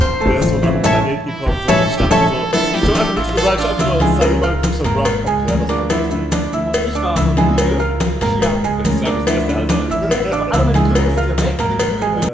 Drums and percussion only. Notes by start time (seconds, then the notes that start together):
0.00 high conga, maracas
0.21 high conga, maracas
0.41 high bongo, low bongo, high conga, maracas
0.63 high bongo, high conga, maracas
0.84 high bongo, high conga, maracas
1.68 high bongo, high conga, maracas
2.11 high bongo, high conga, maracas
2.53 cowbell, high conga, maracas
2.74 high conga, maracas
2.95 cowbell, high conga, maracas
3.16 high conga, maracas
3.37 cowbell, high conga, maracas
3.58 high conga, maracas
3.79 cowbell, high conga, maracas
4.00 cowbell, high conga, maracas
4.21 cowbell, high conga, maracas
4.42 high conga, maracas
4.63 cowbell, high conga, maracas
4.84 cowbell, high conga, low conga, maracas
5.05 cowbell, high conga, maracas
5.27 high conga, maracas
5.48 cowbell, high conga, maracas
5.69 cowbell, high conga, maracas
5.90 cowbell, maracas
6.11 high conga, maracas
6.32 cowbell, high conga, maracas
6.53 high conga, maracas
6.74 cowbell, high conga, maracas
6.95 high conga, maracas
7.16 cowbell, high conga, maracas
7.37 cowbell, high conga, maracas
7.58 cowbell, high conga, maracas
7.79 high conga, maracas
8.00 cowbell, high conga, maracas
8.21 cowbell, high conga, low conga, maracas
8.42 cowbell, high conga, maracas
8.64 high conga, maracas
8.85 cowbell, high conga, maracas
9.05 cowbell, high conga, maracas
9.27 cowbell, maracas
9.48 high conga, maracas
9.69 cowbell, high conga, maracas
9.90 high conga, maracas
10.11 cowbell, high conga, maracas
10.33 high conga, maracas
10.53 cowbell, high conga, maracas
10.74 cowbell, high conga, maracas
10.95 cowbell, high conga, maracas
11.17 high conga, maracas
11.38 cowbell, high conga, maracas
11.59 cowbell, high conga, low conga, maracas
11.79 cowbell, high conga, maracas
12.01 high conga, maracas
12.22 cowbell, high conga, maracas